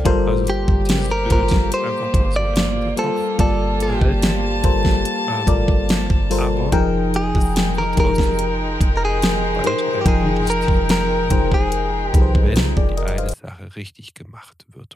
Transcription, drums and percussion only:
0.05 kick, closed hi-hat
0.47 closed hi-hat
0.68 kick
0.89 snare, closed hi-hat
1.30 kick, closed hi-hat
1.52 kick, snare
1.72 closed hi-hat
2.14 kick, closed hi-hat
2.56 snare, closed hi-hat
2.97 closed hi-hat
3.39 kick, closed hi-hat
3.80 closed hi-hat
4.01 kick
4.22 snare, closed hi-hat
4.64 kick, closed hi-hat
4.85 kick, snare
5.05 closed hi-hat
5.47 kick, closed hi-hat
5.68 kick
5.89 snare, closed hi-hat
6.10 kick
6.31 open hi-hat
6.72 kick, closed hi-hat
7.14 closed hi-hat
7.35 kick
7.56 snare, closed hi-hat
7.97 kick, closed hi-hat
8.18 kick, snare
8.39 closed hi-hat
8.81 kick, closed hi-hat
9.22 snare, closed hi-hat
9.64 closed hi-hat
10.06 kick, closed hi-hat
10.47 closed hi-hat
10.68 kick
10.89 snare, closed hi-hat
11.30 kick, closed hi-hat
11.52 kick
11.72 closed hi-hat
12.14 kick, closed hi-hat
12.35 kick
12.56 snare, closed hi-hat
12.77 kick
12.97 closed hi-hat, open hi-hat
13.08 closed hi-hat
13.18 closed hi-hat
13.29 closed hi-hat

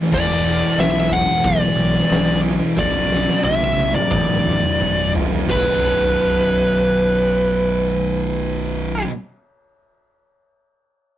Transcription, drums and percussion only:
0.12 kick, crash
0.45 open hi-hat
0.78 snare, open hi-hat
0.96 snare
1.11 kick, open hi-hat
1.44 kick, open hi-hat
1.78 open hi-hat
1.95 snare
2.11 snare, open hi-hat
2.44 open hi-hat
2.77 kick, snare
3.12 snare
3.29 snare
3.44 high tom
3.78 high tom
3.94 mid tom
4.11 kick, mid tom
4.46 mid tom
4.63 mid tom
4.81 mid tom
5.15 floor tom
5.33 floor tom
5.50 kick, crash

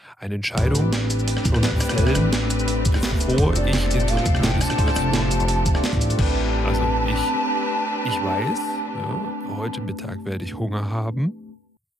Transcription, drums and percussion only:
0.58 kick, closed hi-hat
0.75 closed hi-hat, shaker
0.93 snare, closed hi-hat
1.10 closed hi-hat, shaker
1.19 shaker
1.28 closed hi-hat
1.37 cross-stick
1.45 kick, closed hi-hat, shaker
1.54 cross-stick
1.63 snare, closed hi-hat, shaker
1.72 kick
1.80 cross-stick, closed hi-hat, shaker
1.89 cross-stick, closed hi-hat, shaker
1.98 kick, closed hi-hat
2.07 cross-stick
2.15 cross-stick, closed hi-hat, shaker
2.33 snare, closed hi-hat
2.50 closed hi-hat, shaker
2.59 shaker
2.68 closed hi-hat
2.85 kick, closed hi-hat, shaker
2.94 cross-stick
3.03 snare, closed hi-hat, shaker
3.12 kick
3.21 closed hi-hat, shaker
3.30 closed hi-hat, shaker
3.38 kick, closed hi-hat
3.56 closed hi-hat, shaker
3.73 snare, closed hi-hat
3.91 closed hi-hat, shaker
4.00 shaker
4.08 closed hi-hat
4.17 cross-stick
4.26 kick, closed hi-hat, shaker
4.35 cross-stick
4.43 snare, closed hi-hat, shaker
4.52 kick
4.61 cross-stick, closed hi-hat, shaker
4.70 cross-stick, closed hi-hat, shaker
4.78 kick, closed hi-hat
4.88 cross-stick
4.96 cross-stick, closed hi-hat, shaker
5.13 snare, closed hi-hat
5.31 closed hi-hat, shaker
5.40 shaker
5.48 closed hi-hat
5.66 kick, closed hi-hat, shaker
5.75 cross-stick
5.84 snare, closed hi-hat, shaker
5.93 kick, closed hi-hat
6.01 closed hi-hat, shaker
6.10 closed hi-hat, shaker
6.19 kick, crash

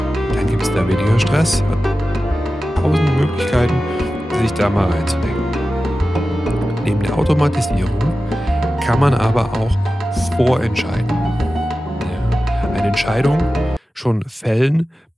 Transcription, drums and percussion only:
0.15 high conga, high timbale, claves
0.30 high bongo, low bongo, high conga, low timbale
0.45 high conga
0.60 high bongo, high conga, high timbale, claves
0.77 high conga
0.91 high bongo, high conga, high timbale
1.07 high bongo, high conga, high timbale
1.22 high bongo, high conga, low conga, high timbale, claves
1.37 high bongo, high conga, low conga
1.52 high bongo, low bongo, high conga, high timbale, low timbale, claves
1.69 high bongo, high conga
1.84 high bongo, high timbale
2.00 high conga, high timbale
2.15 high bongo, high conga, high timbale, claves
2.31 high conga
2.46 high bongo, high conga, high timbale
2.62 high conga, high timbale, claves
2.77 high bongo, low bongo, high conga, low timbale
2.92 high conga
3.07 high bongo, high conga, high timbale, claves
3.23 high conga
3.38 high bongo, high conga, high timbale
3.54 high bongo, high conga, high timbale
3.69 high bongo, high conga, low conga, high timbale, claves
3.84 high bongo, high conga
3.99 high bongo, low bongo, high conga, high timbale, claves
4.15 high bongo, high conga
4.30 high bongo, high conga, high timbale
4.46 high conga, high timbale
4.61 high bongo, high conga, high timbale, claves
4.77 high conga
4.92 high bongo, high conga, high timbale
5.07 high conga, high timbale, claves
5.23 high bongo, low bongo, high conga, low timbale
5.39 high conga
5.53 high bongo, high conga, high timbale, claves
5.69 high conga
5.85 high bongo, high conga, high timbale
6.00 high bongo, high conga, high timbale
6.15 high bongo, high conga, low conga, high timbale, claves
6.31 high bongo, high conga, low conga
6.46 high bongo, low bongo, high conga, low timbale, claves
6.61 high bongo, high conga, low timbale
6.77 high bongo, high conga, high timbale
6.93 high conga
7.08 high bongo, high conga, high timbale
7.24 high bongo, high conga
7.39 high bongo, high conga, high timbale
7.55 high bongo, high conga, high timbale
7.70 high bongo, low bongo, high conga
7.86 high bongo, high timbale
8.01 high bongo, high conga, high timbale
8.17 high conga
8.32 high bongo, high conga, high timbale
8.47 high bongo, high conga, high timbale
8.63 high bongo, high conga, low conga, high timbale
8.78 high bongo, high conga
8.93 high bongo, low bongo, high conga, high timbale, low timbale
9.09 high bongo, high conga
9.24 high bongo, high conga, high timbale
9.40 high conga
9.54 high bongo, high conga, high timbale
9.70 high bongo, high conga
9.85 high bongo, high conga, high timbale
10.00 high bongo, high conga, high timbale
10.16 high bongo, low bongo, high conga
10.31 high bongo, high conga, high timbale
10.47 high bongo, high conga, high timbale
10.63 high conga
10.78 high bongo, high conga, high timbale
10.94 high bongo, high conga, high timbale
11.09 high bongo, high conga, low conga, high timbale
11.24 high bongo, high conga, low conga
11.40 high bongo, low bongo, high conga, high timbale, low timbale
11.55 high bongo, high conga
11.71 high bongo, high conga, high timbale
11.86 high conga
12.01 high bongo, high conga, high timbale, claves
12.17 high bongo, high conga
12.32 high bongo, high conga, high timbale
12.47 high bongo, high conga, high timbale, claves
12.63 high bongo, low bongo, high conga, low timbale
12.78 high bongo, high conga, high timbale
12.94 high bongo, high conga, high timbale, claves
13.10 high conga
13.25 high bongo, high conga, high timbale
13.40 high bongo, high conga, high timbale
13.55 high bongo, high conga, low conga, high timbale, claves
13.71 high bongo, high conga

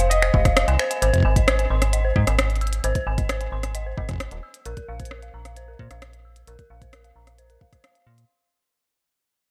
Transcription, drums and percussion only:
0.11 closed hi-hat
0.22 finger snap
0.34 kick
0.45 kick, cross-stick, closed hi-hat
0.57 finger snap, cross-stick, closed hi-hat
0.68 closed hi-hat
0.79 finger snap
0.91 closed hi-hat
1.02 closed hi-hat
1.13 kick, closed hi-hat
1.16 kick
1.18 kick
1.20 kick
1.23 kick
1.36 kick, closed hi-hat
1.48 cross-stick, closed hi-hat
1.59 closed hi-hat
1.82 cross-stick, closed hi-hat
1.93 closed hi-hat
2.16 kick
2.27 cross-stick, closed hi-hat
2.39 cross-stick, closed hi-hat
2.50 closed hi-hat
2.56 closed hi-hat
2.61 closed hi-hat
2.67 closed hi-hat
2.73 closed hi-hat
2.84 closed hi-hat
2.95 kick, closed hi-hat
3.18 kick, closed hi-hat
3.29 cross-stick, closed hi-hat
3.41 closed hi-hat
3.63 cross-stick, closed hi-hat
3.75 closed hi-hat
3.98 kick
4.09 kick, cross-stick, closed hi-hat
4.11 kick
4.13 kick
4.16 kick
4.18 kick, cross-stick, closed hi-hat
4.31 closed hi-hat
4.54 closed hi-hat
4.66 closed hi-hat
4.77 kick, closed hi-hat
5.00 kick, closed hi-hat
5.05 closed hi-hat
5.11 cross-stick
5.22 closed hi-hat
5.45 cross-stick, closed hi-hat
5.57 closed hi-hat
5.79 kick
5.91 cross-stick, closed hi-hat
6.02 cross-stick, closed hi-hat
6.13 closed hi-hat
6.36 closed hi-hat
6.47 closed hi-hat
6.59 kick, closed hi-hat
6.82 kick, closed hi-hat
6.93 cross-stick, closed hi-hat
7.04 closed hi-hat
7.27 cross-stick, closed hi-hat
7.38 closed hi-hat
7.50 closed hi-hat
7.61 kick
7.73 kick, cross-stick, closed hi-hat
7.84 cross-stick, closed hi-hat
7.95 closed hi-hat
8.18 closed hi-hat

